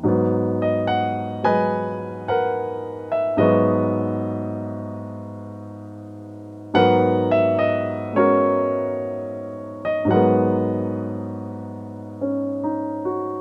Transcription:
0.03 G#2 F#3
0.08 B3
0.62 D#5
0.87 F#5
1.44 F#3 G#3 B4 D#5 G#5
2.28 A#4 B4 F#5
3.12 E5
3.37 G#2 F#3 G#3 F#4 B4 D#5
3.42 B3
6.74 G#2 F#3 B3 A#4 B4 F#5
7.31 E5
7.59 D#5
8.13 G#3 B3 C#4 C#5
8.17 F#4 A#4
9.85 D#5
10.05 G#2 F#3
10.11 G#3 A#4 B4 F#5
10.16 B3
12.21 C#4
12.64 D#4
13.05 F#4

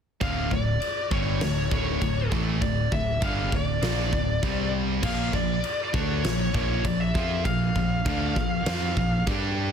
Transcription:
0.21 D1 D2 A2 D3 F5, kick, china
0.51 D1 D2 A2 D5, kick
0.82 china
1.11 G1 G2 D3 G3 C#5, kick
1.41 D1 D2 A2, snare, china
1.71 D1 D2 A2 D3 C#5, kick
2.01 D1 D2 A2, kick, china
2.31 A1 A2 E3 A3, kick
2.62 D1 D2 A2 D5, kick, china
2.92 D1 D2 A2 E5, kick
3.22 G1 G2 D3 G3 F5, kick, china
3.52 D1 D2 A2 D5, kick
3.82 A#1 A#2 F3 A#3, snare, china
4.13 D1 D2 A2, kick
4.43 C2 C3 G3 C4, kick, china
5.03 A#1 A#2 F3 A#3 F5, kick, china, crash
5.33 A#1 A#2 F3 D5, kick
5.64 china
5.94 D2 D3 A3 D4 C#5, kick
6.24 A#1 A#2 F3, snare, china
6.54 A#1 A#2 F3 A#3 C#5, kick
6.85 A#1 A#2 F3 D5, kick, china
7.00 E5
7.15 F2 F3 C4 F4, kick
7.45 A#1 A#2 F3 F5, kick, china
7.76 A#1 A#2 F3, kick
8.06 D2 D3 A3 D4, kick, china
8.36 A#1 A#2 F3, kick
8.66 F2 F3 C4 F4, snare, china
8.97 A#1 A#2 F3, kick
9.27 G2 G3 D4 G4, kick, china

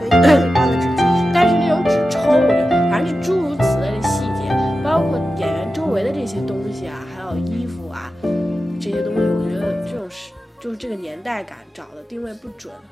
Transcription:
Already playing: G3 F4 D5 F5 G5 A#5
0.11 F2 A4 F5
0.55 C3 A5
0.98 F3 G5
1.41 A3 F5
1.85 A4 D5
2.15 E5
2.23 D5
2.29 C4 C5
2.41 D5
2.49 E5
2.71 F3 F5
3.59 C2 G4 E5
4.04 G2 A5
4.50 C3 G5
4.95 E3 D5
5.42 G4 E5
5.86 G3
6.36 C3
7.30 F2
8.23 F3 A3 D4 D5
8.93 C5
9.15 F3 A3 D4 A4 C5
9.61 D5

